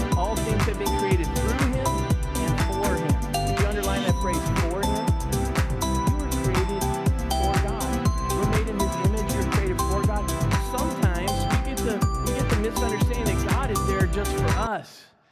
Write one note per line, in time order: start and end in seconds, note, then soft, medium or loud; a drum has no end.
0.00 4.05 B2 medium
0.00 4.05 D3 medium
0.00 11.98 G3 medium
0.00 4.05 D4 medium
0.00 4.05 G4 medium
0.00 cabasa soft
0.12 0.42 C2 loud
0.12 0.19 B3 medium
0.12 0.19 B4 medium
0.12 0.76 B5 loud
0.12 kick loud
0.12 closed hi-hat medium
0.12 cabasa medium
0.24 closed hi-hat soft
0.36 0.44 E4 loud
0.36 0.44 E5 medium
0.36 open hi-hat loud
0.36 cabasa medium
0.49 0.80 G1 loud
0.49 closed hi-hat soft
0.49 mid tom medium
0.49 cabasa soft
0.61 0.73 B4 medium
0.61 0.73 B5 medium
0.61 kick loud
0.61 clap loud
0.61 closed hi-hat medium
0.61 cabasa soft
0.74 closed hi-hat soft
0.86 0.95 C2 medium
0.86 0.94 B3 medium
0.86 0.94 B4 medium
0.86 1.31 A5 medium
0.86 open hi-hat medium
0.86 high conga medium
0.86 cabasa medium
0.99 closed hi-hat soft
0.99 cabasa soft
1.11 1.19 E4 loud
1.11 1.19 E5 medium
1.11 kick loud
1.11 closed hi-hat medium
1.11 cabasa medium
1.24 1.54 C2 loud
1.24 closed hi-hat soft
1.24 cabasa soft
1.36 1.47 B4 medium
1.36 1.47 B5 medium
1.36 mid tom medium
1.36 open hi-hat loud
1.36 high conga medium
1.36 cabasa medium
1.48 closed hi-hat soft
1.48 cabasa soft
1.60 1.77 C2 medium
1.60 1.68 B3 medium
1.60 1.68 B4 medium
1.60 kick medium
1.60 clap loud
1.60 closed hi-hat medium
1.60 cabasa soft
1.73 closed hi-hat soft
1.73 mid tom medium
1.85 2.02 C2 medium
1.85 1.93 E4 loud
1.85 1.93 E5 medium
1.85 2.50 B5 loud
1.85 open hi-hat medium
1.85 cabasa medium
1.98 closed hi-hat soft
1.98 cabasa soft
2.10 2.41 C2 loud
2.10 2.22 B4 medium
2.10 2.22 B5 medium
2.10 kick loud
2.10 closed hi-hat medium
2.10 cabasa medium
2.23 closed hi-hat soft
2.35 2.43 B3 medium
2.35 2.43 B4 medium
2.35 open hi-hat loud
2.35 cabasa medium
2.48 2.78 G1 loud
2.48 closed hi-hat soft
2.48 mid tom medium
2.48 cabasa soft
2.59 2.67 E4 loud
2.59 2.67 E5 medium
2.59 3.24 A5 medium
2.59 kick loud
2.59 clap loud
2.59 closed hi-hat medium
2.59 cabasa medium
2.72 closed hi-hat soft
2.72 cabasa soft
2.84 2.93 C2 medium
2.84 2.96 B4 medium
2.84 2.96 B5 medium
2.84 clap medium
2.84 open hi-hat medium
2.84 high conga medium
2.84 cabasa medium
2.97 closed hi-hat soft
2.97 cabasa soft
3.09 3.17 B3 medium
3.09 3.17 B4 medium
3.09 kick loud
3.09 closed hi-hat medium
3.09 reverse cymbal medium
3.09 cabasa medium
3.22 3.52 G1 loud
3.22 closed hi-hat soft
3.22 high conga medium
3.22 cabasa soft
3.34 3.39 G4 loud
3.34 3.99 F5 loud
3.34 3.39 G5 medium
3.34 open hi-hat loud
3.34 cabasa medium
3.47 closed hi-hat soft
3.47 cabasa soft
3.59 3.76 C2 loud
3.59 3.67 B3 medium
3.59 3.67 B4 medium
3.59 kick loud
3.59 clap loud
3.59 closed hi-hat medium
3.59 cabasa medium
3.72 closed hi-hat soft
3.83 3.92 C2 loud
3.83 3.95 B3 medium
3.83 3.95 B4 medium
3.83 open hi-hat medium
3.83 cabasa loud
3.96 closed hi-hat soft
3.96 high conga medium
3.96 cabasa soft
4.09 4.39 C2 loud
4.09 11.98 C3 medium
4.09 11.98 E3 medium
4.09 11.98 B3 medium
4.09 4.16 C4 medium
4.09 11.98 E4 medium
4.09 4.16 C5 medium
4.09 4.73 B5 loud
4.09 kick loud
4.09 closed hi-hat medium
4.09 cabasa medium
4.21 closed hi-hat soft
4.33 4.41 E4 loud
4.33 4.41 E5 medium
4.33 open hi-hat loud
4.33 cabasa medium
4.46 4.76 G1 loud
4.46 closed hi-hat soft
4.46 mid tom medium
4.46 cabasa soft
4.58 4.69 G4 loud
4.58 4.69 G5 medium
4.58 kick loud
4.58 clap loud
4.58 closed hi-hat medium
4.58 cabasa medium
4.71 closed hi-hat soft
4.83 4.91 C2 medium
4.83 4.91 C4 medium
4.83 4.91 C5 medium
4.83 5.28 A5 medium
4.83 open hi-hat medium
4.83 high conga medium
4.83 cabasa medium
4.96 closed hi-hat soft
4.96 cabasa soft
5.07 5.15 E4 loud
5.07 5.15 E5 medium
5.07 kick loud
5.07 closed hi-hat medium
5.07 cabasa soft
5.20 5.51 C2 loud
5.20 closed hi-hat soft
5.20 cabasa soft
5.33 5.44 G4 loud
5.33 5.44 G5 medium
5.33 mid tom medium
5.33 open hi-hat loud
5.33 high conga medium
5.33 cabasa medium
5.45 closed hi-hat soft
5.45 cabasa soft
5.57 5.74 C2 medium
5.57 5.65 C4 medium
5.57 5.65 C5 medium
5.57 kick loud
5.57 clap loud
5.57 closed hi-hat medium
5.57 cabasa medium
5.70 closed hi-hat soft
5.70 mid tom medium
5.81 5.99 C2 medium
5.81 5.90 E4 loud
5.81 5.90 E5 medium
5.81 6.47 B5 loud
5.81 open hi-hat loud
5.81 cabasa loud
5.95 closed hi-hat soft
5.95 cabasa soft
6.07 6.38 C2 loud
6.07 6.18 G4 loud
6.07 6.18 G5 medium
6.07 kick loud
6.07 closed hi-hat medium
6.07 cabasa medium
6.20 closed hi-hat soft
6.32 6.39 C4 medium
6.32 6.39 C5 medium
6.32 open hi-hat loud
6.32 cabasa loud
6.44 6.75 G1 loud
6.44 closed hi-hat soft
6.44 mid tom loud
6.44 cabasa soft
6.56 6.64 E4 loud
6.56 6.64 E5 medium
6.56 7.21 A5 medium
6.56 kick loud
6.56 clap loud
6.56 closed hi-hat medium
6.56 cabasa soft
6.69 closed hi-hat soft
6.81 6.90 C2 medium
6.81 6.93 G4 loud
6.81 6.93 G5 medium
6.81 open hi-hat loud
6.81 high conga medium
6.81 cabasa loud
6.94 closed hi-hat soft
6.94 cabasa soft
7.06 7.14 C4 medium
7.06 7.14 C5 medium
7.06 kick loud
7.06 closed hi-hat medium
7.06 cabasa medium
7.19 7.49 C2 loud
7.19 closed hi-hat soft
7.19 high conga medium
7.19 cabasa soft
7.31 7.38 E4 loud
7.31 7.38 E5 medium
7.31 7.96 G5 loud
7.31 open hi-hat loud
7.31 cabasa medium
7.43 closed hi-hat soft
7.43 cabasa soft
7.55 7.72 C2 medium
7.55 7.67 G4 loud
7.55 7.67 G5 medium
7.55 kick loud
7.55 clap loud
7.55 closed hi-hat medium
7.55 cabasa medium
7.68 closed hi-hat soft
7.80 7.97 C2 medium
7.80 7.88 C4 medium
7.80 7.88 C5 medium
7.80 open hi-hat loud
7.80 cabasa medium
7.93 closed hi-hat soft
7.93 high conga medium
7.93 cabasa soft
8.05 8.36 C2 loud
8.05 8.13 E4 loud
8.05 8.13 E5 medium
8.05 8.70 C6 loud
8.05 kick loud
8.05 closed hi-hat medium
8.05 cabasa medium
8.18 closed hi-hat soft
8.30 8.41 G4 loud
8.30 8.41 G5 medium
8.30 open hi-hat loud
8.30 cabasa loud
8.43 8.73 G1 loud
8.43 closed hi-hat soft
8.43 mid tom loud
8.43 cabasa soft
8.54 8.62 C4 medium
8.54 8.62 C5 medium
8.54 kick loud
8.54 clap loud
8.54 closed hi-hat medium
8.54 cabasa medium
8.67 closed hi-hat soft
8.80 8.88 C2 medium
8.80 8.87 E4 loud
8.80 8.87 E5 medium
8.80 9.24 B5 medium
8.80 open hi-hat loud
8.80 high conga medium
8.80 cabasa medium
8.92 closed hi-hat soft
8.92 cabasa soft
9.04 9.16 G4 loud
9.04 9.16 G5 medium
9.04 kick loud
9.04 closed hi-hat medium
9.04 cabasa medium
9.17 9.47 C2 loud
9.17 closed hi-hat soft
9.17 cabasa soft
9.29 9.37 C4 medium
9.29 9.37 C5 medium
9.29 mid tom medium
9.29 open hi-hat loud
9.29 high conga medium
9.29 cabasa loud
9.41 closed hi-hat soft
9.41 cabasa soft
9.54 9.71 C2 medium
9.54 9.62 E4 loud
9.54 9.62 E5 medium
9.54 kick loud
9.54 clap loud
9.54 closed hi-hat medium
9.54 cabasa medium
9.67 closed hi-hat soft
9.67 mid tom medium
9.79 9.95 C2 medium
9.79 9.90 G4 loud
9.79 9.90 G5 medium
9.79 10.43 C6 medium
9.79 open hi-hat loud
9.79 cabasa loud
9.91 closed hi-hat soft
9.91 cabasa soft
10.03 10.34 C2 loud
10.03 10.11 C4 medium
10.03 10.11 C5 medium
10.03 kick loud
10.03 closed hi-hat medium
10.03 cabasa medium
10.16 closed hi-hat soft
10.28 10.36 E4 loud
10.28 10.36 E5 medium
10.28 open hi-hat loud
10.28 cabasa loud
10.40 10.71 G1 loud
10.40 closed hi-hat soft
10.40 mid tom loud
10.40 cabasa soft
10.53 10.64 G4 loud
10.53 10.64 G5 medium
10.53 11.18 B5 loud
10.53 kick loud
10.53 clap loud
10.53 closed hi-hat medium
10.53 cabasa medium
10.66 closed hi-hat soft
10.78 10.86 C2 medium
10.78 10.86 C4 medium
10.78 10.86 C5 medium
10.78 open hi-hat loud
10.78 high conga medium
10.78 cabasa medium
10.90 closed hi-hat soft
10.90 cabasa soft
11.03 11.10 E4 loud
11.03 11.10 E5 medium
11.03 kick loud
11.03 closed hi-hat medium
11.03 cabasa medium
11.15 11.46 G1 loud
11.15 closed hi-hat soft
11.15 high conga medium
11.15 cabasa soft
11.28 11.39 C5 medium
11.28 11.92 G5 medium
11.28 11.39 C6 medium
11.28 open hi-hat loud
11.28 cabasa medium
11.40 closed hi-hat soft
11.40 cabasa soft
11.52 11.69 C2 loud
11.52 11.60 C4 medium
11.52 11.60 C5 medium
11.52 kick loud
11.52 clap loud
11.52 closed hi-hat medium
11.52 cabasa medium
11.65 closed hi-hat soft
11.77 11.85 C2 loud
11.77 11.85 G4 medium
11.77 11.85 G5 medium
11.77 open hi-hat loud
11.77 cabasa loud
11.90 closed hi-hat soft
11.90 high conga medium
11.90 cabasa soft
12.01 12.33 C2 loud
12.01 14.67 B2 medium
12.01 14.67 D3 medium
12.01 14.67 G3 medium
12.01 14.67 D4 medium
12.01 12.13 G4 medium
12.01 14.67 G4 medium
12.01 12.13 G5 medium
12.01 12.67 D6 loud
12.01 kick loud
12.01 closed hi-hat medium
12.01 cabasa medium
12.14 closed hi-hat soft
12.27 12.34 B3 medium
12.27 12.34 B4 medium
12.27 open hi-hat loud
12.27 cabasa loud
12.39 12.70 G1 loud
12.39 closed hi-hat soft
12.39 mid tom loud
12.39 cabasa soft
12.51 12.59 E4 loud
12.51 12.59 E5 medium
12.51 kick loud
12.51 clap loud
12.51 closed hi-hat medium
12.51 cabasa soft
12.64 closed hi-hat soft
12.76 12.85 C2 medium
12.76 12.88 G4 loud
12.76 12.88 G5 medium
12.76 13.21 B5 medium
12.76 open hi-hat medium
12.76 high conga medium
12.76 cabasa medium
12.89 closed hi-hat soft
12.89 cabasa soft
13.01 13.09 B3 medium
13.01 13.09 B4 medium
13.01 kick loud
13.01 closed hi-hat medium
13.01 cabasa medium
13.14 13.44 C2 loud
13.14 closed hi-hat soft
13.14 cabasa soft
13.26 13.33 E4 loud
13.26 13.33 E5 medium
13.26 mid tom medium
13.26 open hi-hat loud
13.26 high conga medium
13.26 cabasa medium
13.38 closed hi-hat soft
13.38 cabasa soft
13.50 13.67 C2 medium
13.50 13.62 G4 loud
13.50 13.62 G5 medium
13.50 kick loud
13.50 clap loud
13.50 closed hi-hat medium
13.50 cabasa medium
13.63 closed hi-hat soft
13.63 mid tom medium
13.76 13.92 C2 medium
13.76 13.83 B3 medium
13.76 13.83 B4 medium
13.76 14.40 D6 loud
13.76 open hi-hat loud
13.76 cabasa medium
13.88 closed hi-hat soft
13.88 cabasa soft
14.00 14.31 C2 loud
14.00 14.08 E4 loud
14.00 14.08 E5 medium
14.00 kick loud
14.00 closed hi-hat medium
14.00 cabasa medium
14.13 closed hi-hat soft
14.25 14.36 G4 loud
14.25 14.36 G5 medium
14.25 open hi-hat loud
14.25 cabasa medium
14.37 14.67 G1 loud
14.37 closed hi-hat soft
14.37 mid tom medium
14.37 cabasa soft
14.49 14.57 B3 medium
14.49 14.57 B4 medium
14.49 14.67 B5 loud
14.49 kick loud
14.49 clap loud
14.49 closed hi-hat medium
14.49 cabasa soft
14.62 closed hi-hat soft